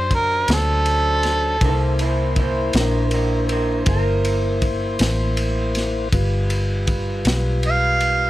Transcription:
0.00 0.45 F#2 medium
0.00 1.57 F#3 medium
0.00 1.57 D4 medium
0.00 0.11 C5 medium
0.00 1.57 C5 medium
0.11 kick medium
0.11 ride medium
0.15 0.49 A#4 medium
0.48 1.58 D2 medium
0.48 snare loud
0.48 ride medium
0.53 1.97 A4 loud
0.86 ride medium
1.23 snare soft
1.23 ride medium
1.61 2.71 C2 medium
1.61 6.08 A#3 medium
1.61 6.09 E4 medium
1.61 2.00 E4 medium
1.61 6.09 C5 medium
1.61 kick medium
1.61 ride medium
1.65 1.99 C5 medium
1.99 2.35 E4 medium
1.99 2.37 C5 medium
1.99 ride medium
2.36 2.73 E4 medium
2.36 2.74 C5 medium
2.36 kick medium
2.36 ride medium
2.73 3.84 A#1 medium
2.73 3.10 D4 medium
2.73 3.12 A#4 medium
2.73 snare loud
2.73 ride medium
3.11 3.48 D4 medium
3.11 3.49 A#4 medium
3.11 ride medium
3.49 3.85 D4 medium
3.49 3.87 A#4 medium
3.49 ride medium
3.86 4.96 G1 medium
3.86 4.61 A#4 loud
3.86 kick loud
3.86 ride medium
4.25 ride medium
4.62 kick medium
4.62 ride medium
4.99 6.09 A1 medium
4.99 snare loud
4.99 ride medium
5.37 ride medium
5.75 snare soft
5.75 ride medium
6.12 7.22 G1 medium
6.12 8.30 G3 medium
6.12 8.30 F4 medium
6.12 8.30 B4 medium
6.12 kick medium
6.12 ride medium
6.50 ride medium
6.87 kick medium
6.87 ride medium
7.25 8.30 B1 medium
7.25 snare loud
7.25 ride medium
7.63 ride medium
7.68 8.30 F5 loud
8.00 ride medium

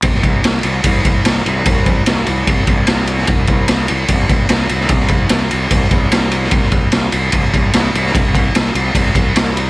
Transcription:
0.02 0.22 C2 medium
0.02 kick loud
0.02 ride medium
0.15 snare soft
0.23 0.42 C2 medium
0.23 kick medium
0.23 ride medium
0.44 0.63 C2 medium
0.44 snare loud
0.44 ride medium
0.63 0.82 C2 medium
0.63 ride medium
0.84 1.02 C2 loud
0.84 kick medium
0.84 ride loud
1.04 1.23 C2 medium
1.04 kick medium
1.04 ride medium
1.25 1.43 C2 medium
1.25 snare loud
1.25 ride loud
1.46 1.64 C2 medium
1.46 ride medium
1.65 2.02 C2 loud
1.65 kick loud
1.65 ride medium
1.86 kick medium
1.86 ride medium
2.06 2.25 C2 medium
2.06 snare loud
2.06 ride medium
2.26 2.45 C2 medium
2.26 ride medium
2.47 2.65 C2 loud
2.47 kick medium
2.47 ride medium
2.67 2.85 C2 medium
2.67 kick medium
2.67 ride medium
2.87 3.24 C2 medium
2.87 snare loud
2.87 ride medium
3.07 ride medium
3.18 snare soft
3.27 3.46 C2 medium
3.27 kick loud
3.27 ride medium
3.47 3.66 C2 medium
3.47 kick medium
3.47 ride medium
3.68 3.87 C2 medium
3.68 snare loud
3.68 ride medium
3.88 4.08 C2 medium
3.88 ride medium
4.08 4.27 C2 loud
4.08 kick medium
4.08 ride loud
4.29 4.47 C2 medium
4.29 kick medium
4.29 ride medium
4.49 4.67 C2 medium
4.49 snare loud
4.49 ride loud
4.69 4.88 C2 medium
4.69 ride medium
4.81 snare soft
4.89 5.26 C2 medium
4.89 kick loud
4.89 ride medium
5.00 snare soft
5.08 kick medium
5.08 ride medium
5.29 5.49 C2 medium
5.29 snare loud
5.29 ride medium
5.51 5.70 C2 medium
5.51 ride medium
5.71 5.89 C2 medium
5.71 kick medium
5.71 ride medium
5.91 6.09 C2 medium
5.91 kick medium
5.91 ride medium
6.12 6.48 C2 medium
6.12 snare loud
6.12 ride medium
6.31 ride medium
6.44 snare soft
6.51 6.70 C2 medium
6.51 kick loud
6.51 ride medium
6.63 snare soft
6.72 6.90 C2 medium
6.72 kick medium
6.72 ride medium
6.92 7.10 C2 medium
6.92 snare loud
6.92 ride medium
7.12 7.31 C2 medium
7.12 ride medium
7.32 7.51 C2 loud
7.32 kick medium
7.32 ride loud
7.54 7.71 C2 medium
7.54 kick medium
7.54 ride medium
7.73 7.91 C2 medium
7.73 snare loud
7.73 ride loud
7.94 8.12 C2 medium
7.94 ride medium
8.06 snare soft
8.15 8.50 C2 loud
8.15 kick loud
8.15 ride medium
8.35 kick medium
8.35 ride medium
8.55 8.73 C2 medium
8.55 snare loud
8.55 ride medium
8.75 8.92 C2 medium
8.75 ride medium
8.95 9.12 C2 medium
8.95 kick medium
8.95 ride loud
9.15 9.33 C2 medium
9.15 kick medium
9.15 ride medium
9.36 9.70 C2 medium
9.36 snare loud
9.36 ride medium
9.57 ride medium

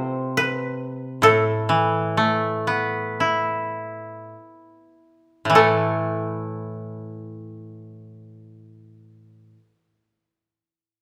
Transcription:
0.00 1.22 C3 medium
0.00 2.11 A3 soft
0.00 1.60 E4 medium
0.00 1.57 F4 medium
0.00 1.23 A4 medium
0.00 0.37 B4 medium
0.00 0.43 C5 loud
0.37 2.15 B4 medium
1.22 4.32 A2 medium
1.22 4.28 A4 medium
1.69 3.74 E3 soft
2.17 4.32 A3 soft
2.67 4.93 B3 soft
3.20 5.56 E4 soft
5.45 9.52 A2 soft
5.50 9.57 E3 medium
5.55 9.62 A3 soft
5.55 9.58 A4 medium

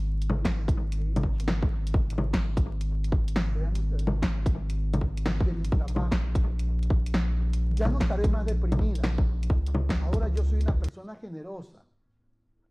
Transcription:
0.00 5.71 G#1 medium
0.22 closed hi-hat soft
0.30 low bongo medium
0.45 kick medium
0.45 snare loud
0.45 closed hi-hat medium
0.68 kick loud
0.68 closed hi-hat soft
0.92 closed hi-hat medium
1.16 closed hi-hat soft
1.16 low bongo medium
1.23 kick medium
1.40 closed hi-hat medium
1.48 snare loud
1.48 low bongo medium
1.62 kick loud
1.87 closed hi-hat medium
1.94 kick loud
2.10 closed hi-hat soft
2.18 low bongo medium
2.33 kick medium
2.33 snare loud
2.33 closed hi-hat medium
2.57 kick loud
2.57 closed hi-hat soft
2.81 closed hi-hat medium
3.04 closed hi-hat soft
3.12 kick loud
3.28 closed hi-hat medium
3.36 snare loud
3.75 closed hi-hat medium
3.99 closed hi-hat soft
4.07 low bongo medium
4.22 kick medium
4.22 snare loud
4.22 closed hi-hat medium
4.46 kick loud
4.46 closed hi-hat soft
4.70 closed hi-hat medium
4.93 closed hi-hat soft
4.93 low bongo medium
5.01 kick medium
5.17 closed hi-hat medium
5.26 snare loud
5.26 low bongo medium
5.40 kick loud
5.64 closed hi-hat medium
5.72 9.48 A#1 medium
5.72 kick loud
5.88 closed hi-hat soft
5.96 low bongo medium
6.11 kick medium
6.11 snare loud
6.11 closed hi-hat medium
6.35 kick loud
6.35 closed hi-hat soft
6.59 closed hi-hat medium
6.83 closed hi-hat soft
6.90 kick loud
7.06 closed hi-hat medium
7.14 snare loud
7.53 closed hi-hat medium
7.77 closed hi-hat soft
7.85 low bongo medium
8.00 kick medium
8.00 snare loud
8.00 closed hi-hat medium
8.24 kick loud
8.24 closed hi-hat soft
8.48 closed hi-hat medium
8.72 closed hi-hat soft
8.72 low bongo medium
8.79 kick medium
8.95 closed hi-hat medium
9.04 snare loud
9.04 low bongo medium
9.18 kick loud
9.43 closed hi-hat medium
9.50 10.89 C#2 medium
9.50 kick loud
9.66 closed hi-hat soft
9.75 low bongo medium
9.89 kick medium
9.89 snare loud
9.89 closed hi-hat medium
10.13 kick loud
10.13 closed hi-hat soft
10.37 closed hi-hat medium
10.61 closed hi-hat soft
10.68 kick loud
10.84 closed hi-hat medium

